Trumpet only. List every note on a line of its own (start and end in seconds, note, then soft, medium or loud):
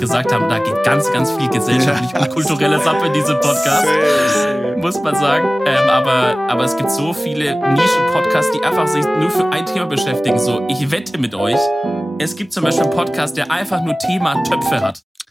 0.09 0.16 G4 medium
0.26 0.58 B4 medium
0.57 0.74 C5 medium
0.73 1.03 D5 loud
1.04 1.21 B4 medium
1.20 1.38 A4 medium
1.36 1.53 G4 medium
1.51 2.13 F#4 medium
2.62 2.79 G4 medium
2.77 3.11 B4 medium
3.09 3.26 C5 medium
3.24 3.56 D5 medium
3.54 3.72 E5 medium
3.70 3.86 F#5 medium
3.86 4.03 B4 medium
4.01 4.64 D5 medium
5.12 5.29 G4 medium
5.28 5.59 B4 loud
5.59 5.73 C5 medium
5.74 6.06 D5 loud
6.05 6.20 B4 medium
6.21 6.37 A4 medium
6.36 6.52 G4 medium
6.52 7.11 E4 medium
7.62 7.76 G4 medium
7.78 8.12 B4 loud
8.10 8.52 C5 loud
8.51 8.60 A#4 medium
8.58 8.74 B4 medium
8.73 9.05 A4 medium
9.03 9.37 G#4 medium
9.36 9.97 F#4 medium